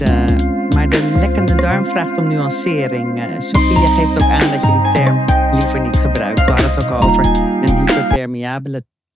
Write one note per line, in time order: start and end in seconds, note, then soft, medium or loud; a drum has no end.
0.04 0.27 C#2 loud
0.04 3.49 G#3 medium
0.04 3.50 C4 medium
0.04 3.51 C#4 medium
0.04 3.51 F4 medium
0.04 3.51 C5 medium
0.04 3.51 F5 medium
0.04 closed hi-hat medium
0.09 3.52 F4 medium
0.28 0.49 C#2 loud
0.28 closed hi-hat medium
0.39 closed hi-hat medium
0.72 0.93 C#2 loud
0.72 closed hi-hat medium
0.93 snare loud
0.93 clap medium
0.93 closed hi-hat medium
1.15 1.38 C#2 loud
1.37 1.47 G#2 loud
1.48 1.71 C#2 loud
1.48 closed hi-hat medium
1.59 cross-stick medium
1.70 1.80 C#3 loud
3.52 3.75 C2 loud
3.52 6.97 G3 medium
3.52 6.98 C4 medium
3.52 6.99 D#4 medium
3.52 6.99 C5 medium
3.52 6.99 D#5 medium
3.52 4.85 C6 loud
3.52 closed hi-hat medium
3.52 crash loud
3.57 6.99 D#4 medium
3.76 4.10 C2 loud
3.76 4.63 A#5 medium
3.76 closed hi-hat medium
3.87 closed hi-hat medium
4.09 4.19 D2 loud
4.20 4.41 C2 loud
4.20 4.47 G#5 medium
4.20 closed hi-hat medium
4.41 4.91 G5 medium
4.41 snare loud
4.41 clap medium
4.41 closed hi-hat medium
4.63 4.94 G2 loud
4.63 6.03 A#5 medium
4.85 5.34 G#5 medium
4.96 5.27 C3 medium
4.96 closed hi-hat medium
5.07 cross-stick medium
5.28 5.91 C2 loud
5.28 6.84 G5 loud
5.28 closed hi-hat medium
5.61 closed hi-hat medium
5.94 6.14 C2 loud
5.94 closed hi-hat medium
6.15 closed hi-hat medium
6.37 6.47 C2 loud
6.37 7.89 F5 medium
6.37 closed hi-hat medium
6.48 6.58 C2 loud
6.48 cross-stick loud
6.59 6.82 C2 loud
6.59 8.16 D#5 medium
6.59 snare loud
6.59 clap loud
6.81 6.93 C3 loud
6.81 closed hi-hat medium
6.91 7.02 C2 loud
7.00 7.23 D#1 loud
7.00 8.16 G3 medium
7.00 8.16 A#3 medium
7.00 8.16 D#4 medium
7.00 8.16 G4 medium
7.00 8.16 F5 medium
7.00 8.16 A#5 loud
7.00 closed hi-hat medium
7.04 8.16 F4 medium
7.24 7.45 D#1 loud
7.24 7.74 G#5 medium
7.24 closed hi-hat medium
7.35 closed hi-hat medium
7.67 7.88 D#1 loud
7.67 8.16 G5 medium
7.67 closed hi-hat medium
7.89 8.16 F5 medium
7.89 snare loud
7.89 clap loud
7.89 closed hi-hat medium
8.10 8.16 D#1 loud
8.10 8.16 G#5 medium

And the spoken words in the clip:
Uh, maar de lekkende darm vraagt om nuancering. Uh, Sophia geeft ook aan dat je die term liever niet gebruikt. We hadden het ook al over een hyperpermeabele